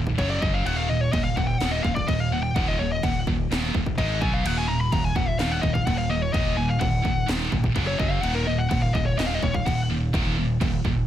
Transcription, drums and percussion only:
0.07 kick medium
0.19 kick medium
0.19 crash medium
0.42 kick loud
0.66 crash medium
1.13 kick medium
1.13 crash medium
1.37 kick medium
1.61 snare loud
1.61 crash medium
1.85 kick medium
1.96 kick medium
2.08 kick medium
2.08 crash medium
2.56 kick loud
2.56 crash medium
3.03 kick medium
3.03 crash medium
3.27 kick medium
3.52 snare loud
3.52 crash medium
3.75 kick medium
3.86 kick medium
3.98 kick medium
3.98 crash medium
4.22 kick loud
4.46 crash medium
4.46 crash loud
4.92 kick medium
4.92 crash medium
5.16 kick medium
5.39 snare loud
5.39 crash medium
5.63 kick medium
5.75 kick medium
5.87 kick medium
5.87 crash medium
6.34 kick loud
6.34 crash medium
6.81 kick medium
6.81 crash medium
7.05 kick medium
7.28 snare loud
7.28 crash medium
7.52 kick medium
7.64 kick medium
7.76 kick medium
7.76 crash medium
8.00 kick loud
8.23 crash medium
8.71 kick loud
8.71 crash medium
8.95 kick medium
9.19 snare loud
9.19 crash medium
9.43 kick medium
9.54 kick medium
9.66 kick medium
9.66 crash medium
10.14 kick loud
10.14 crash medium
10.61 kick medium
10.61 crash medium
10.85 kick medium

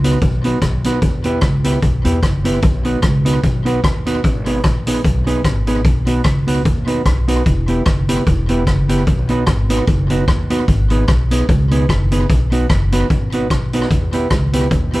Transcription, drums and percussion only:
0.04 closed hi-hat loud
0.22 kick loud
0.22 closed hi-hat medium
0.44 closed hi-hat medium
0.62 kick loud
0.62 cross-stick loud
0.62 closed hi-hat medium
0.84 closed hi-hat loud
1.02 kick loud
1.02 closed hi-hat medium
1.24 closed hi-hat medium
1.41 kick loud
1.41 cross-stick loud
1.41 closed hi-hat medium
1.64 closed hi-hat loud
1.82 kick loud
1.82 closed hi-hat medium
2.05 closed hi-hat medium
2.23 kick loud
2.23 cross-stick medium
2.23 closed hi-hat medium
2.45 closed hi-hat loud
2.62 kick loud
2.62 closed hi-hat medium
2.85 closed hi-hat medium
3.02 kick loud
3.02 cross-stick loud
3.02 closed hi-hat medium
3.26 closed hi-hat loud
3.43 kick loud
3.43 closed hi-hat medium
3.66 closed hi-hat medium
3.84 kick loud
3.84 cross-stick loud
3.84 closed hi-hat medium
4.06 closed hi-hat loud
4.24 kick loud
4.24 closed hi-hat medium
4.46 closed hi-hat medium
4.64 kick loud
4.64 cross-stick loud
4.64 closed hi-hat medium
4.87 closed hi-hat loud
5.04 kick loud
5.04 closed hi-hat medium
5.27 closed hi-hat medium
5.44 kick loud
5.44 cross-stick loud
5.44 closed hi-hat medium
5.67 closed hi-hat medium
5.85 kick loud
5.85 closed hi-hat medium
6.07 closed hi-hat medium
6.24 kick loud
6.24 cross-stick loud
6.24 closed hi-hat medium
6.48 closed hi-hat loud
6.65 kick loud
6.65 closed hi-hat medium
6.87 closed hi-hat medium
7.05 kick medium
7.05 cross-stick loud
7.05 closed hi-hat medium
7.28 closed hi-hat medium
7.46 kick loud
7.46 closed hi-hat medium
7.68 closed hi-hat medium
7.86 kick loud
7.86 cross-stick loud
7.86 closed hi-hat medium
8.09 closed hi-hat loud
8.26 kick loud
8.26 closed hi-hat medium
8.49 closed hi-hat medium
8.67 kick loud
8.67 cross-stick medium
8.67 closed hi-hat medium
8.89 closed hi-hat loud
9.07 kick loud
9.07 closed hi-hat medium
9.29 closed hi-hat medium
9.47 kick loud
9.47 cross-stick loud
9.47 closed hi-hat medium
9.70 closed hi-hat loud
9.87 kick loud
9.87 closed hi-hat medium
10.10 closed hi-hat medium
10.28 kick loud
10.28 cross-stick loud
10.28 closed hi-hat medium
10.50 closed hi-hat loud
10.68 kick loud
10.68 closed hi-hat medium
10.90 closed hi-hat medium
11.08 kick loud
11.08 cross-stick loud
11.08 closed hi-hat medium
11.31 closed hi-hat loud
11.49 kick loud
11.49 closed hi-hat medium
11.71 closed hi-hat medium
11.89 kick loud
11.89 cross-stick loud
11.89 closed hi-hat medium
12.12 closed hi-hat loud
12.30 kick loud
12.30 closed hi-hat medium
12.52 closed hi-hat medium
12.70 kick loud
12.70 cross-stick loud
12.70 closed hi-hat medium
12.92 closed hi-hat loud
13.10 kick loud
13.10 closed hi-hat medium
13.32 closed hi-hat medium
13.50 kick loud
13.50 cross-stick loud
13.50 closed hi-hat medium
13.73 closed hi-hat loud
13.82 cross-stick medium
13.91 kick loud
13.91 closed hi-hat medium
14.13 closed hi-hat medium
14.30 kick loud
14.30 cross-stick loud
14.30 closed hi-hat medium
14.53 closed hi-hat loud
14.71 kick loud
14.71 closed hi-hat medium
14.93 closed hi-hat medium

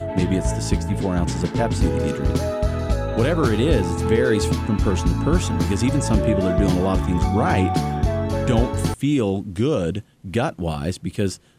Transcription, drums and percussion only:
0.18 snare medium
0.18 closed hi-hat medium
0.44 kick medium
0.44 closed hi-hat medium
0.72 kick medium
0.72 snare soft
1.00 snare medium
1.27 snare medium
1.44 snare medium
1.55 snare medium
1.71 snare medium
1.81 kick loud
1.81 closed hi-hat medium
1.81 tambourine medium
1.99 tambourine soft
2.08 closed hi-hat medium
2.08 tambourine soft
2.25 kick medium
2.25 tambourine soft
2.35 snare loud
2.35 closed hi-hat medium
2.35 tambourine medium
2.62 kick loud
2.62 closed hi-hat medium
2.62 tambourine medium
2.79 tambourine soft
2.90 kick medium
2.90 closed hi-hat medium
2.90 tambourine soft
3.18 closed hi-hat medium
3.18 tambourine medium
3.43 snare loud
3.43 closed hi-hat medium
3.43 tambourine medium
3.71 kick loud
3.71 snare soft
3.71 closed hi-hat medium
3.71 tambourine soft
3.89 tambourine soft
3.97 closed hi-hat medium
3.97 tambourine medium
4.15 tambourine soft
4.24 closed hi-hat medium
4.24 tambourine soft
4.42 tambourine soft
4.51 snare medium
4.51 closed hi-hat medium
4.51 tambourine medium
4.79 kick loud
4.79 closed hi-hat medium
4.79 tambourine medium
4.95 closed hi-hat medium
4.95 tambourine soft
5.06 kick medium
5.06 closed hi-hat medium
5.06 tambourine medium
5.33 kick medium
5.33 closed hi-hat medium
5.33 tambourine medium
5.59 snare loud
5.59 closed hi-hat medium
5.59 tambourine medium
5.88 closed hi-hat medium
5.88 tambourine soft
6.04 tambourine soft
6.13 kick loud
6.13 closed hi-hat medium
6.13 tambourine medium
6.41 closed hi-hat medium
6.41 tambourine soft
6.58 kick medium
6.68 snare loud
6.68 closed hi-hat medium
6.68 tambourine medium
6.94 kick loud
6.94 closed hi-hat medium
6.94 tambourine medium
7.22 kick medium
7.22 closed hi-hat medium
7.22 tambourine medium
7.50 closed hi-hat medium
7.50 tambourine medium
7.75 snare loud
7.75 closed hi-hat medium
7.75 tambourine medium
8.03 kick loud
8.03 closed hi-hat medium
8.03 tambourine soft
8.29 closed hi-hat medium
8.29 tambourine medium
8.57 kick medium
8.57 closed hi-hat medium
8.57 tambourine soft
8.74 tambourine soft
8.84 snare loud
8.84 closed hi-hat medium
8.84 tambourine medium

